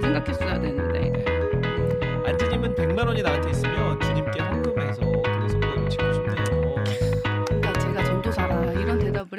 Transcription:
0.02 E1 D#4 G#4 B4 C#5
0.17 muted clean electric guitar stroke
0.27 E2, muted clean electric guitar stroke
0.40 E2 D#4 G#4 C#5
0.51 B1
0.56 B4
0.66 muted clean electric guitar stroke
0.78 E2
0.90 muted clean electric guitar stroke
1.02 E1 B4
1.15 muted clean electric guitar stroke
1.26 E2 D#4 G#4 B4
1.39 G#4, muted clean electric guitar stroke
1.51 E1, muted clean electric guitar stroke
1.63 D#4 G#4 B4
1.77 D#1 B4, muted clean electric guitar stroke
1.91 muted clean electric guitar stroke
2.02 E1 D#4 G#4 B4
2.16 muted clean electric guitar stroke
2.27 E2, muted clean electric guitar stroke
2.40 E2 D#4 G#4 B4
2.52 B1 B4, muted clean electric guitar stroke
2.65 muted clean electric guitar stroke
2.78 E2
2.90 muted clean electric guitar stroke
3.02 E1
3.15 muted clean electric guitar stroke
3.27 E2 D#4 G#4 B4
3.40 muted clean electric guitar stroke
3.50 E1 G#4, muted clean electric guitar stroke
3.64 D#4 G#4 B4
3.76 G1 D#4 G#4 C#5
3.90 muted clean electric guitar stroke
4.00 G#1 D#4 F#4 B4 C#5
4.13 muted clean electric guitar stroke
4.26 G#2, muted clean electric guitar stroke
4.39 G#2 D#4 F#4 C#5
4.51 D#2 B4, muted clean electric guitar stroke
4.64 muted clean electric guitar stroke
4.76 G#2
4.89 muted clean electric guitar stroke
5.01 G#1 B4
5.14 muted clean electric guitar stroke
5.24 G#2 D#4 F#4 B4
5.38 G#4, muted clean electric guitar stroke
5.50 G#1, muted clean electric guitar stroke
5.62 D#4 F#4 B4
5.74 G1 B4, muted clean electric guitar stroke
5.87 muted clean electric guitar stroke
5.99 G#1 D#4 F#4 B4
6.03 B4
6.13 muted clean electric guitar stroke
6.25 G#2, muted clean electric guitar stroke
6.37 G#2 D#4 F#4 B4
6.50 D#2 B4, muted clean electric guitar stroke
6.63 muted clean electric guitar stroke
6.76 G#2
6.88 muted clean electric guitar stroke
7.01 G#1
7.13 muted clean electric guitar stroke
7.25 G#2 D#4 F#4 B4
7.38 muted clean electric guitar stroke
7.50 G#1 G#4, muted clean electric guitar stroke
7.63 D#4 F#4 B4
7.74 D#1 D#4 F#4 C#5
7.88 muted clean electric guitar stroke
7.99 E1 D#4 G#4 B4
8.03 C#5
8.13 muted clean electric guitar stroke
8.25 E2, muted clean electric guitar stroke
8.38 E2 D#4 G#4 C#5
8.50 B1 B4, muted clean electric guitar stroke
8.63 muted clean electric guitar stroke
8.74 E2 G#4
8.89 muted clean electric guitar stroke
9.00 E1
9.15 muted clean electric guitar stroke

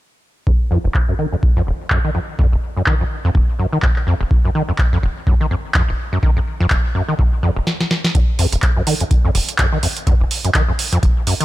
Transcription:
0.47 F2, kick
0.71 F2
0.84 F1
0.94 kick, clap
1.08 F#2
1.19 D#3
1.32 F2
1.43 kick
1.56 F2
1.67 F1
1.90 F#2, kick, clap
2.04 D#3
2.15 F2
2.39 F2, kick
2.52 F1
2.77 F#2
2.86 D#3, kick, clap
3.00 F2
3.24 F2
3.35 F1, kick
3.59 F#2
3.72 D#3
3.82 F2, kick, clap
3.96 clap
4.07 F2
4.21 F1
4.31 kick
4.45 F#2
4.55 D#3
4.69 F2
4.78 kick, clap
4.93 F2
5.03 F1
5.27 F#2, kick
5.41 D#3
5.51 F2
5.74 F2, kick, clap
5.89 F1
6.13 F#2
6.23 D#3, kick
6.36 F2
6.60 F2
6.70 F1, kick, clap
6.95 F#2
7.08 D#3
7.19 F2, kick
7.43 F2
7.56 F1
7.67 snare
7.81 snare
7.91 snare
8.04 snare
8.15 F2, kick, closed hi-hat
8.39 F2, open hi-hat
8.52 F1, closed hi-hat
8.62 kick, clap, closed hi-hat
8.76 F#2
8.87 D#3, open hi-hat
9.00 F2, closed hi-hat
9.11 kick, closed hi-hat
9.25 F2
9.35 F1, open hi-hat
9.49 closed hi-hat
9.58 F#2, kick, clap, closed hi-hat
9.72 D#3
9.83 F2, open hi-hat
9.97 closed hi-hat
10.07 F2, kick, closed hi-hat
10.21 F1
10.31 open hi-hat
10.45 F#2, closed hi-hat
10.54 D#3, kick, clap, closed hi-hat
10.68 F2
10.79 open hi-hat
10.92 F2, closed hi-hat
11.03 F1, kick, closed hi-hat
11.27 F#2, open hi-hat
11.40 D#3, closed hi-hat

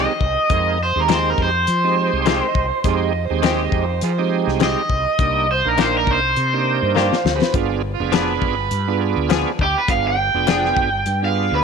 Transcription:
Already playing: D#3 G#3 C4 D#4 G4 D#5
0.20 C2, kick
0.50 F2 G#3 C4 D#4 A#4, kick, closed hi-hat
0.83 C5
0.95 D#2 G#3 C4 D#4 G4
1.00 A#4
1.08 D#3 G#3 C4 G4, snare, closed hi-hat
1.13 C5
1.30 A#4
1.38 F2, kick
1.43 C5
1.67 F3, closed hi-hat
1.84 G#3 C4 D#4 G4
2.13 C2
2.26 D#3 G#3 C4 F4 G4 G#4 C5, snare, closed hi-hat
2.48 D#5
2.55 C2, kick
2.68 C5
2.84 F2 G#3 C4 D#4 F4 G4 G#4 C5, kick, closed hi-hat
3.06 D#5
3.25 C5
3.30 D#2 G#3 C4 D#4 G4
3.43 D#3 G#3 C4 G4 C5, snare, closed hi-hat
3.64 D#5
3.72 F2, kick
3.84 C5
4.01 F3 F4 G#4 C5, closed hi-hat
4.18 G#3 C4 D#4 G4
4.47 C2, snare
4.60 D#3 G#3 C4 G4 D#5, snare, closed hi-hat
4.89 C2, kick
5.19 C2 A#3 D4 D#4 G4, kick, closed hi-hat
5.51 C5
5.65 A#1 A#3 D4 D#4 A#4
5.78 D#3 A#3 D4 G4, snare, closed hi-hat
5.82 C5
5.97 A#4
6.07 C2, kick
6.11 C5
6.36 C3, closed hi-hat
6.53 A#3 D4 D#4 G4
6.82 G2
6.95 D#3 A#3 D4 G4 F5, snare
7.13 snare
7.25 D2, snare
7.35 F#4 G#4 B4
7.42 snare
7.54 G1 B3 D4 F4 G#4, kick, closed hi-hat
7.94 F4
8.00 F1 B3 D4 F4 G#4
8.12 F3 B3 D4 G#4 B4, snare, closed hi-hat
8.42 G1, kick
8.71 G2, closed hi-hat
8.88 B3 D4 F4 G#4
9.17 D2
9.29 F3 B3 D4 G#4, snare, closed hi-hat
9.59 D2 G4, kick
9.78 B4
9.88 G1 B3 D4 F4 G#4 F5, kick, closed hi-hat
10.07 G5
10.34 F1 B3 D4 F4 G#4
10.47 F3 B3 D4 G#4, snare, closed hi-hat
10.65 snare
10.77 G1, kick
11.06 G2, closed hi-hat
11.22 B3 D4 F4 G#4 F5
11.52 D2 B4

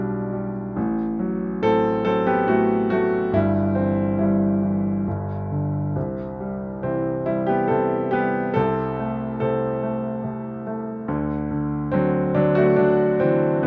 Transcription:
Already playing: B1 B2 G3 D4 E4
0.33 G3
0.76 A1 A2
1.19 F#3
1.62 A2 C4 A4
2.04 F#3 C4 A4
2.27 B3 G4
2.46 A2 A3 F#4
2.90 F#3 A3 F#4
3.32 G1 G2 G3 E4
3.75 E3 C4
4.19 G2 G3 E4
4.62 E3
5.07 G1 G2
5.52 D3
5.96 C2 C3
6.40 G3
6.83 C3 E3 C4
7.26 G3 E4
7.47 B3 G4
7.68 C3 C4 A4
8.11 G3 B3 G4
8.54 C2 C3 C4 A4
9.00 A3
9.40 C3 C4 A4
9.83 A3
10.24 C3
10.67 A3
11.08 D2 D3
11.51 D3
11.91 D3 F#3 C4
12.34 D3 F#3 D4
12.55 A3 F#4
12.76 D3 F#3 D4
13.20 D3 E3 C4
13.63 G1 B3

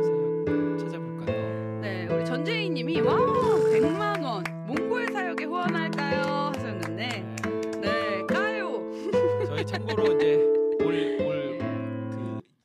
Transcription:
Already playing: E3 D4 A4
0.46 E3 D4 G#4
1.27 A2 C5
2.09 E3 E4 B4
2.95 D3 F3 D4 A4
3.03 B4
3.11 A4
3.18 B4
3.27 A4
3.34 B4
3.42 A4
3.82 E3 E4
4.73 A3 C4
5.64 E3 G#3 E4
6.11 C5
6.57 A2
7.44 A3 E4
7.86 D5
8.29 A3 E4 C5
9.12 G#2 B4
9.97 D4 E4 A4
10.79 D4 E4 G#4
11.19 C5
11.60 A2 C4 E4

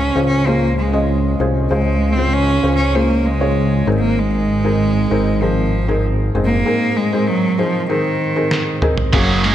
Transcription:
Already playing: C#2 C#3 C#4 F4 G#4 C5
0.16 C#2 C#4 F4 G#4 C5
0.27 C#4
0.46 A#3 C#4 F4 G#4 C5
0.78 G#3
0.93 C#4 F4 G#4 D#5
1.40 C2 C#4 F4 G#4 C5
1.70 C#2 C#3 G#3 C#4 F4 G#4 C5
2.13 C4
2.17 C#4 F4 G#4 C5
2.34 C#4
2.63 C#2 C#4 F4 G#4 C5
2.76 C#4
2.95 A#3 C#4 F4 G#4 C5
3.26 G#3
3.41 C#4 F4 G#4 C#5
3.87 G#1 G#2 C4 D#4 G#4 A#4
3.99 A#3
4.19 G#3
4.64 C4 D#4 G#4 A#4
5.11 G#1 C4 D#4 G#4 A#4
5.42 F3 C4 D#4 G#4 A#4
5.88 C4 D#4 G#4 A#4
6.35 F#1 G#2 C4 D#4 G#4 C5
6.46 A#3
6.66 C4 D#4 G#4 A#4
6.97 G#3
7.12 C4 D#4 G#4 C5
7.28 F#3
7.58 F3 C4 D#4 G#4 C5
7.89 D#3 C4 D#4 G#4 A#4
8.36 C4 D#4 G#4 A#4
8.51 snare
8.82 C4 D#4 G#4 A#4, mid tom
8.97 floor tom
9.13 F#1 F#3 A#3 C#4 F#4 G#4, kick, closed hi-hat, crash
9.43 G#3 A#3 C#4 G#4, closed hi-hat

